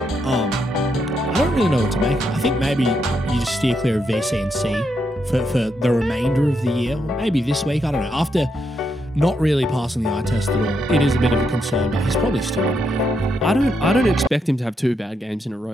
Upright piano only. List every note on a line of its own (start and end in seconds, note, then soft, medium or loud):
0.09 0.71 D3 medium
0.32 0.44 D4 loud
0.32 0.44 G4 medium
0.32 0.44 B4 medium
0.32 0.44 D5 medium
0.32 0.44 G5 loud
0.74 0.86 D4 medium
0.74 0.86 G4 medium
0.74 0.86 B4 medium
0.74 0.86 D5 medium
0.74 0.86 G5 loud
0.93 1.55 D3 medium
1.17 1.35 E5 medium
1.17 1.35 A5 medium
1.36 1.59 F#5 medium
1.36 1.59 B5 medium
1.60 2.00 F#5 medium
1.60 2.00 C6 medium
1.79 2.40 G2 medium
2.01 2.13 F#4 medium
2.01 2.13 G4 medium
2.01 2.13 B4 medium
2.01 2.13 D5 medium
2.01 2.13 F#5 medium
2.44 2.55 F#4 medium
2.44 2.55 G4 medium
2.44 2.55 B4 medium
2.44 2.55 D5 medium
2.44 2.55 F#5 medium
2.86 2.97 F#4 loud
2.86 2.97 G4 medium
2.86 2.97 B4 medium
2.86 2.97 D5 medium
2.86 2.97 F#5 loud
3.04 3.27 D5 medium
3.04 3.27 G5 medium
3.28 3.69 F#5 medium
3.28 3.68 B5 medium
3.47 4.09 G2 medium
3.70 3.81 F#4 medium
3.70 3.81 G4 medium
3.70 3.81 B4 medium
3.70 3.81 D5 medium
4.12 4.24 F#4 medium
4.12 4.24 G4 medium
4.12 4.24 B4 medium
4.12 4.24 D5 medium
4.54 4.66 F#4 medium
4.54 4.66 G4 medium
4.54 4.66 B4 medium
4.54 4.66 D5 medium
4.96 5.08 F#4 medium
4.96 5.08 G4 medium
4.96 5.08 B4 medium
4.96 5.08 E5 medium
5.39 5.50 F#4 medium
5.39 5.51 A4 medium
5.39 5.50 C5 medium
5.39 5.51 D5 medium
5.81 5.93 F#4 medium
5.81 5.93 A4 medium
5.81 5.93 C5 medium
5.81 5.93 D5 medium
6.24 6.35 F#4 medium
6.24 6.36 A4 medium
6.24 6.35 C5 medium
6.24 6.35 E5 medium
6.66 6.78 F#4 medium
6.66 6.78 A4 medium
6.66 6.78 C5 medium
6.66 6.78 D5 medium
6.86 7.47 A2 medium
7.09 7.20 G4 medium
7.09 7.20 A4 medium
7.09 7.20 C#5 medium
7.09 7.20 E5 medium
7.51 7.62 G4 medium
7.51 7.62 A4 medium
7.51 7.62 C#5 medium
7.51 7.62 E5 medium
7.94 8.05 G4 medium
7.94 8.05 A4 medium
7.94 8.05 C#5 medium
7.94 8.05 G5 medium
8.12 8.35 G5 medium
8.12 8.35 C#6 medium
8.36 8.77 E5 medium
8.36 8.76 A5 medium
8.55 9.17 D3 medium
8.78 8.89 F#4 medium
8.78 8.89 A4 medium
8.78 8.89 D5 medium
8.78 8.89 F#5 medium
9.20 9.32 F#4 medium
9.20 9.32 A4 medium
9.20 9.32 D5 medium
9.20 9.32 E5 medium
9.62 9.74 F#4 medium
9.62 9.74 A4 medium
9.62 9.74 D5 medium
9.62 9.74 A5 medium
10.05 10.16 F#4 medium
10.05 10.16 A4 medium
10.05 10.16 D5 medium
10.05 10.16 A5 medium
10.24 10.85 G2 medium
10.47 10.58 D4 medium
10.47 10.58 F#4 medium
10.47 10.58 G4 medium
10.47 10.58 B4 medium
10.47 10.58 D5 medium
10.90 11.00 D4 medium
10.90 11.00 F#4 medium
10.90 11.00 G4 medium
10.90 11.00 B4 medium
10.90 11.00 D5 medium
11.32 11.42 D4 medium
11.32 11.42 F#4 medium
11.32 11.42 G4 medium
11.32 11.42 B4 medium
11.32 11.42 D5 medium
11.73 11.84 D4 medium
11.73 11.84 F#4 medium
11.73 11.84 G4 medium
11.73 11.84 B4 medium
11.73 11.84 D5 medium
12.15 12.26 D4 medium
12.15 12.26 F#4 medium
12.15 12.26 A4 medium
12.15 12.26 C5 medium
12.15 12.26 D5 medium
12.57 12.68 D4 medium
12.57 12.68 F#4 medium
12.57 12.68 A4 medium
12.57 12.68 C5 medium
12.57 12.68 D5 medium
12.99 13.10 D4 medium
12.99 13.10 F#4 medium
12.99 13.10 A4 medium
12.99 13.10 C5 medium
12.99 13.10 E5 medium
13.41 13.52 D4 loud
13.41 13.52 F#4 medium
13.41 13.52 A4 medium
13.41 13.52 C5 medium
13.41 13.52 E5 loud
13.60 14.21 A2 medium
13.83 13.94 C#4 medium
13.83 13.94 E4 medium
13.83 13.94 G4 medium
13.83 13.94 A4 medium
13.83 13.94 C#5 medium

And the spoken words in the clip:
Um, I don't really know what to make of it. I think maybe you just steer clear of VC and C for, for the remainder of the year, or maybe this week. I don't know. After not really passing the eye test at all, it is a bit of a concern, but he's probably still going to be. You know, I don't. I don't expect him to have two bad games in a row.